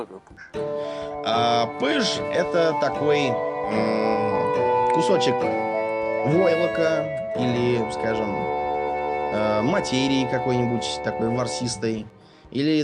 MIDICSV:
0, 0, Header, 1, 5, 480
1, 0, Start_track
1, 0, Key_signature, 2, "major"
1, 0, Tempo, 533333
1, 514, Time_signature, 6, 3, 24, 8
1, 3874, Tempo, 561798
1, 4834, Tempo, 603015
1, 5314, Tempo, 641711
1, 5794, Tempo, 687285
1, 10001, End_track
2, 0, Start_track
2, 0, Title_t, "Flute"
2, 0, Program_c, 0, 73
2, 504, Note_on_c, 0, 74, 59
2, 753, Note_on_c, 0, 76, 60
2, 767, Note_off_c, 0, 74, 0
2, 994, Note_on_c, 0, 78, 68
2, 1007, Note_off_c, 0, 76, 0
2, 1111, Note_off_c, 0, 78, 0
2, 1116, Note_on_c, 0, 79, 63
2, 1232, Note_on_c, 0, 78, 72
2, 1246, Note_off_c, 0, 79, 0
2, 1713, Note_on_c, 0, 76, 65
2, 1726, Note_off_c, 0, 78, 0
2, 1946, Note_on_c, 0, 74, 64
2, 1959, Note_off_c, 0, 76, 0
2, 2178, Note_off_c, 0, 74, 0
2, 2184, Note_on_c, 0, 78, 67
2, 2239, Note_off_c, 0, 78, 0
2, 2437, Note_on_c, 0, 81, 78
2, 2554, Note_off_c, 0, 81, 0
2, 2567, Note_on_c, 0, 79, 67
2, 2679, Note_on_c, 0, 78, 76
2, 2692, Note_off_c, 0, 79, 0
2, 2910, Note_on_c, 0, 76, 72
2, 2924, Note_off_c, 0, 78, 0
2, 3139, Note_on_c, 0, 78, 73
2, 3153, Note_off_c, 0, 76, 0
2, 3257, Note_off_c, 0, 78, 0
2, 3262, Note_on_c, 0, 79, 71
2, 3316, Note_off_c, 0, 79, 0
2, 3381, Note_on_c, 0, 78, 80
2, 3436, Note_off_c, 0, 78, 0
2, 3618, Note_on_c, 0, 79, 84
2, 3863, Note_off_c, 0, 79, 0
2, 3867, Note_on_c, 0, 81, 95
2, 3986, Note_on_c, 0, 83, 86
2, 3999, Note_off_c, 0, 81, 0
2, 4103, Note_off_c, 0, 83, 0
2, 4108, Note_on_c, 0, 81, 98
2, 4577, Note_off_c, 0, 81, 0
2, 4583, Note_on_c, 0, 79, 94
2, 4824, Note_off_c, 0, 79, 0
2, 4829, Note_on_c, 0, 78, 102
2, 4883, Note_off_c, 0, 78, 0
2, 5070, Note_on_c, 0, 76, 86
2, 5125, Note_off_c, 0, 76, 0
2, 5317, Note_on_c, 0, 74, 96
2, 5431, Note_on_c, 0, 78, 88
2, 5442, Note_off_c, 0, 74, 0
2, 5542, Note_off_c, 0, 78, 0
2, 5546, Note_on_c, 0, 76, 95
2, 6255, Note_off_c, 0, 76, 0
2, 6280, Note_on_c, 0, 78, 84
2, 9226, Note_off_c, 0, 78, 0
2, 10001, End_track
3, 0, Start_track
3, 0, Title_t, "Violin"
3, 0, Program_c, 1, 40
3, 1228, Note_on_c, 1, 69, 55
3, 2634, Note_off_c, 1, 69, 0
3, 2668, Note_on_c, 1, 71, 62
3, 3371, Note_off_c, 1, 71, 0
3, 3400, Note_on_c, 1, 71, 73
3, 4836, Note_on_c, 1, 69, 67
3, 4848, Note_off_c, 1, 71, 0
3, 5551, Note_off_c, 1, 69, 0
3, 5558, Note_on_c, 1, 73, 76
3, 5908, Note_off_c, 1, 73, 0
3, 6270, Note_on_c, 1, 69, 64
3, 9217, Note_off_c, 1, 69, 0
3, 10001, End_track
4, 0, Start_track
4, 0, Title_t, "Harpsichord"
4, 0, Program_c, 2, 6
4, 486, Note_on_c, 2, 62, 33
4, 498, Note_on_c, 2, 69, 34
4, 511, Note_on_c, 2, 50, 36
4, 1200, Note_on_c, 2, 61, 43
4, 1201, Note_off_c, 2, 62, 0
4, 1207, Note_off_c, 2, 69, 0
4, 1217, Note_on_c, 2, 69, 39
4, 1916, Note_off_c, 2, 61, 0
4, 1924, Note_off_c, 2, 69, 0
4, 1931, Note_on_c, 2, 62, 38
4, 1942, Note_on_c, 2, 69, 36
4, 2640, Note_off_c, 2, 62, 0
4, 2646, Note_off_c, 2, 69, 0
4, 2653, Note_on_c, 2, 62, 41
4, 2666, Note_on_c, 2, 71, 43
4, 3343, Note_on_c, 2, 57, 42
4, 3349, Note_off_c, 2, 62, 0
4, 3351, Note_off_c, 2, 50, 0
4, 3360, Note_on_c, 2, 62, 46
4, 3363, Note_off_c, 2, 71, 0
4, 3372, Note_on_c, 2, 74, 48
4, 3387, Note_on_c, 2, 50, 49
4, 4064, Note_off_c, 2, 57, 0
4, 4067, Note_off_c, 2, 62, 0
4, 4072, Note_off_c, 2, 50, 0
4, 4077, Note_on_c, 2, 62, 54
4, 4078, Note_off_c, 2, 74, 0
4, 4089, Note_on_c, 2, 74, 55
4, 4098, Note_on_c, 2, 47, 57
4, 4794, Note_off_c, 2, 47, 0
4, 4796, Note_off_c, 2, 62, 0
4, 4802, Note_off_c, 2, 74, 0
4, 4812, Note_on_c, 2, 62, 49
4, 4822, Note_on_c, 2, 74, 51
4, 4833, Note_on_c, 2, 45, 62
4, 5519, Note_off_c, 2, 62, 0
4, 5524, Note_off_c, 2, 74, 0
4, 5525, Note_on_c, 2, 64, 56
4, 5541, Note_on_c, 2, 73, 54
4, 6002, Note_off_c, 2, 45, 0
4, 6237, Note_off_c, 2, 64, 0
4, 6245, Note_off_c, 2, 73, 0
4, 6268, Note_on_c, 2, 50, 51
4, 6316, Note_on_c, 2, 57, 53
4, 6363, Note_on_c, 2, 62, 60
4, 6415, Note_on_c, 2, 74, 58
4, 9214, Note_off_c, 2, 50, 0
4, 9263, Note_off_c, 2, 57, 0
4, 9310, Note_off_c, 2, 62, 0
4, 9362, Note_off_c, 2, 74, 0
4, 10001, End_track
5, 0, Start_track
5, 0, Title_t, "Bassoon"
5, 0, Program_c, 3, 70
5, 517, Note_on_c, 3, 50, 54
5, 3354, Note_off_c, 3, 50, 0
5, 3386, Note_on_c, 3, 50, 62
5, 4103, Note_on_c, 3, 47, 67
5, 4116, Note_off_c, 3, 50, 0
5, 4819, Note_off_c, 3, 47, 0
5, 4824, Note_on_c, 3, 45, 72
5, 6004, Note_off_c, 3, 45, 0
5, 6270, Note_on_c, 3, 38, 75
5, 9217, Note_off_c, 3, 38, 0
5, 10001, End_track
0, 0, End_of_file